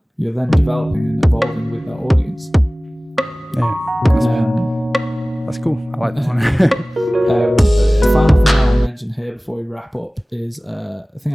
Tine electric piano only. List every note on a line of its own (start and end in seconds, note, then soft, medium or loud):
0.49 4.00 D#3 medium
0.49 4.01 C#4 medium
0.54 4.02 F#4 medium
0.54 3.16 F5 medium
3.18 3.60 D#6 medium
3.62 3.86 A#5 medium
3.62 3.86 C#6 medium
3.88 4.30 F#5 medium
3.88 4.29 A#5 medium
4.02 7.53 B2 medium
4.02 7.54 A#3 medium
4.07 4.14 C#4 medium
4.07 6.24 C#5 medium
4.14 7.59 D#4 medium
6.96 7.13 F#4 medium
6.96 7.14 A#4 medium
7.07 7.14 F4 medium
7.14 7.60 F#4 medium
7.14 7.39 A#4 medium
7.14 7.39 C#5 medium
7.41 7.83 B4 medium
7.41 7.82 D#5 medium
7.58 8.04 G#4 medium
8.02 8.88 G#3 medium
8.02 8.88 B3 medium
8.02 8.88 F#4 medium
8.02 8.87 B4 loud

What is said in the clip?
you're then developing and evolving with that audience. Yeah, that's, Um, that's cool. I like that one. um, a final thing I'll mention here before we wrap up is uh, a thing